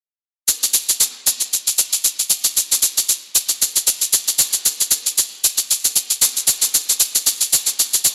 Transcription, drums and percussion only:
0.48 shaker
0.63 shaker
0.74 shaker
0.89 shaker
1.00 shaker
1.27 shaker
1.40 shaker
1.53 shaker
1.67 shaker
1.78 shaker
1.93 shaker
2.04 shaker
2.19 shaker
2.30 shaker
2.44 shaker
2.57 shaker
2.72 shaker
2.82 shaker
2.98 shaker
3.09 shaker
3.35 shaker
3.49 shaker
3.62 shaker
3.76 shaker
3.87 shaker
4.01 shaker
4.13 shaker
4.28 shaker
4.39 shaker
4.53 shaker
4.66 shaker
4.81 shaker
4.91 shaker
5.06 shaker
5.18 shaker
5.44 shaker
5.58 shaker
5.71 shaker
5.85 shaker
5.96 shaker
6.10 shaker
6.22 shaker
6.37 shaker
6.47 shaker
6.62 shaker
6.74 shaker
6.89 shaker
7.00 shaker
7.15 shaker
7.27 shaker
7.41 shaker
7.53 shaker
7.66 shaker
7.79 shaker
7.94 shaker
8.05 shaker

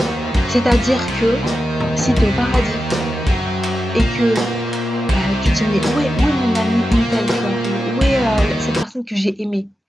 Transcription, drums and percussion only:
0.00 snare
0.34 kick, ride
0.71 kick, ride
1.08 ride
1.46 snare
1.80 mid tom
1.99 floor tom
2.16 kick, ride
2.54 kick, ride
2.90 snare, ride
3.26 kick, ride
3.63 ride
4.00 kick, ride
4.35 snare, ride
4.73 ride
5.09 kick, ride
5.46 kick, ride
5.83 snare, ride
6.19 kick, ride
6.55 ride
6.92 kick, ride
7.11 snare
7.28 snare, ride
7.64 ride
8.01 kick, ride
8.38 kick, ride
8.74 snare, ride

